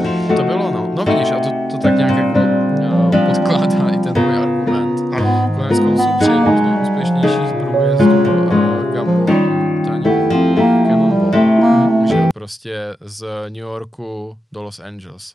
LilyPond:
<<
  \new Staff \with { instrumentName = "Tine electric piano" } { \time 4/4 \key bes \lydian \tempo 4 = 117 r1 | r1 | r1 | r8 aes''2 r8 des''4~ |
des''8 r2. a'8~ | a'8 r2 e'4. | }
  \new Staff \with { instrumentName = "Nylon-string guitar" } { \time 4/4 \key bes \lydian << { <a ees' ges'>8 <a ees' ges'>4. <a ees' ges'>4. <g c' d'>8~ | <g c' d'>8 <g c' d'>4. <g c' d'>2 | <b f' bes'>4 <b f' bes'>4. r8 <b f' bes'>8 r8 | <bes ees' aes'>8 <bes ees' aes'>4. <bes ees' aes'>4 r8 <aes des' f'>8~ |
<aes des' f'>8 <aes des' f'>4. <g des' f'>4. <a e' g'>8~ | <a e' g'>8 <a e' g'>4. <a e' g'>4. <a e' g'>8 | } \\ { f2 c2 | bes,2 f2 | des2 aes,2 | ges2 des2 |
bes,2 ees2 | f2 c2 | } >> }
  \new Staff \with { instrumentName = "Bass clarinet" } { \clef bass \time 4/4 \key bes \lydian r1 | r4 d8 f8 f8 g4. | r2 b8 ees8 aes8 b8 | bes8 aes8 g8 f8 ges8 bes,8 des8 ges8 |
f8 aes,8 c8 f8 g8 r4 b8 | c'8 bes8 a8 g8 a8 bes8 a8 e8 | }
>>